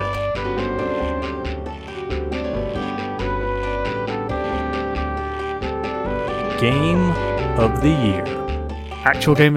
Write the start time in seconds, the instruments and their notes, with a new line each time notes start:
Already playing: upright bass G1, cuban tres B4, trumpet D5
0.13 cuban tres D4
0.34 upright bass G1, nylon-string guitar D3 G3 B3 G4, cuban tres G4, trumpet B4, short guiro
0.56 nylon-string guitar D3 G3 B3 G4, trumpet C5, short guiro
0.78 upright bass D2, nylon-string guitar D3 G3 C4 G4, cuban tres D4, long guiro
1.00 upright bass D2, nylon-string guitar G3 C4 G4
1.21 nylon-string guitar D3 G3 C4 G4, cuban tres G4, short guiro
1.44 upright bass D2, short guiro
1.65 cuban tres A4, muted nylon-string guitar stroke, long guiro
1.88 cuban tres G4
2.09 upright bass D2, nylon-string guitar D3 G3 C4 G4, short guiro
2.31 nylon-string guitar G3 C4 G4, cuban tres D4, short guiro
2.53 upright bass G1, nylon-string guitar B2 D3 G3 B3 G4, long guiro
2.75 upright bass G1, nylon-string guitar D3 G3 B3 G4, cuban tres G4, trumpet G4
2.98 nylon-string guitar D3 G3 B3 G4, short guiro
3.19 upright bass G1, cuban tres B4, trumpet B4, short guiro
3.41 muted nylon-string guitar stroke, long guiro
3.63 cuban tres D4
3.85 upright bass A1, nylon-string guitar D3 G3 B3 G4, cuban tres G4, short guiro
4.07 nylon-string guitar D3 G3 B3 G4, trumpet A4, short guiro
4.29 upright bass D2, nylon-string guitar D3 G3 C4 G4, cuban tres D4, trumpet G4, long guiro
4.51 upright bass D2, nylon-string guitar G3 C4 G4
4.72 nylon-string guitar D3 G3 C4 G4, cuban tres G4, short guiro
4.95 upright bass D2, trumpet G4, short guiro
5.17 cuban tres A4, muted nylon-string guitar stroke, long guiro
5.39 cuban tres G4
5.61 upright bass D2, nylon-string guitar D3 G3 C4 G4, trumpet A4, short guiro
5.83 nylon-string guitar G3 C4 G4, cuban tres D4, short guiro
6.05 upright bass G1, nylon-string guitar B2 D3 G3 B3 G4, trumpet B4, long guiro
6.27 upright bass G1, nylon-string guitar D3 G3 B3 G4, cuban tres G4, trumpet D5
6.50 nylon-string guitar D3 G3 B3 G4, short guiro
6.71 upright bass G1, cuban tres B4, short guiro
6.94 trumpet B4, muted nylon-string guitar stroke, long guiro
7.15 cuban tres D4
7.37 upright bass C2, nylon-string guitar D3 G3 B3 G4, cuban tres G4, trumpet A4, short guiro
7.60 nylon-string guitar D3 G3 B3 G4, trumpet G4, short guiro
7.81 upright bass D2, nylon-string guitar D3 G3 C4 G4, cuban tres D4, long guiro
8.03 upright bass D2, nylon-string guitar G3 C4 G4
8.26 nylon-string guitar D3 G3 C4 G4, cuban tres G4, short guiro
8.48 upright bass D2, short guiro
8.69 cuban tres A4, muted nylon-string guitar stroke, long guiro
8.91 cuban tres G4
9.13 upright bass A1, nylon-string guitar D3 G3 C4 G4, short guiro
9.36 nylon-string guitar G3 C4 G4, cuban tres D4, short guiro